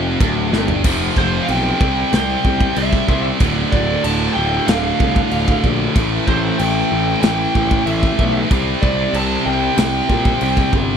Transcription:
Already playing: F1 F2
0.20 D1 D2, kick, china
0.52 G1 G2, snare
0.68 floor tom
0.84 F1 F2 C3 F3, kick, crash
1.16 F1 C5, kick
1.42 F5
1.48 B1 F2 C3 F3 G5, crash
1.80 C2 C3 G3 C4, kick
2.11 C2 C3 G3 C4, snare, crash
2.15 G5
2.45 C2, kick
2.60 kick
2.76 C2 C3 G3 C4 E5, crash
2.93 kick
3.08 C2 C3 G3 C4, kick
3.40 D1 D2 A2 D3, kick, crash
3.72 D1 D5, kick
4.04 D1 D2 A2 D3 A5, crash
4.33 D1 D2 A2 D3 G5
4.66 D1 D2 A2 D3 F5, snare, crash
5.00 C2, kick
5.16 kick
5.31 D1 D2 A2 D3, crash
5.48 kick
5.64 A#1 D2 A2 D3, kick
5.95 A1 A2 E3 A3, kick, crash
6.27 A1 C5, kick
6.58 A1 A2 E3 A3 G5, crash
6.91 A1 A2 E3 A3
7.21 A1 A2 E3 A3 G5, snare, crash
7.55 A1, kick
7.71 kick
7.86 A1 A2 E3 A3 E5, crash
8.03 kick
8.18 B1 A2 E3 A3, kick
8.50 C2 C3 G3 C4, kick, crash
8.82 C2 D5, kick
9.13 C2 C3 G3 C4 A5, crash
9.45 C2 C3 G3 C4 G5
9.76 C2 C3 G3 C4 G5, snare, crash
10.09 A#2, kick
10.25 kick
10.41 C2 C3 G3 C4, crash
10.57 kick
10.73 G1 C3 G3 C4, kick

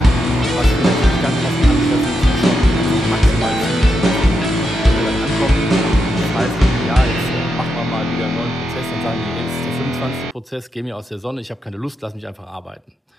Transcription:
0.02 E1 E2 B2 E3, kick, open hi-hat
0.24 B1, open hi-hat
0.43 B1 B4, open hi-hat
0.61 B2 E3 A4, kick, open hi-hat
0.65 E2
0.82 E1 E2 B2 E3, snare, open hi-hat
1.02 E1 G4, kick, open hi-hat
1.23 E1, open hi-hat
1.34 snare
1.42 E4, open hi-hat
1.62 E1 E2 B2 E3 D4, kick, open hi-hat
1.84 open hi-hat
2.03 E1 G4, open hi-hat
2.22 E1 E2 B2 E3, kick, open hi-hat
2.41 E1 E2 B2 E3 E4, snare, open hi-hat
2.63 E1, kick, open hi-hat
2.82 G1, open hi-hat
2.94 snare
3.02 A1 A2 E3 A3, open hi-hat
3.23 A1, kick, open hi-hat
3.42 E2 G5, open hi-hat
3.61 E2 A2 E3 B4, open hi-hat
3.65 A3
3.81 A2 E3 A3 A4, kick, open hi-hat
4.02 A1 G4, snare, open hi-hat
4.24 A1, kick, open hi-hat
4.43 A1 E4, open hi-hat
4.55 snare
4.64 A2 E3 A3, open hi-hat
4.84 A1 E4, kick, open hi-hat
5.07 open hi-hat
5.27 A1 A2 E3 A3, open hi-hat
5.48 A1 A2 E3 A3, kick, open hi-hat
5.71 A1, snare, open hi-hat
5.93 A1, kick, open hi-hat
6.15 A1, snare
6.38 A1, snare
6.60 E1 E2 B2, kick, snare
6.64 E3
6.95 E1 E2 B2 E3, kick, crash

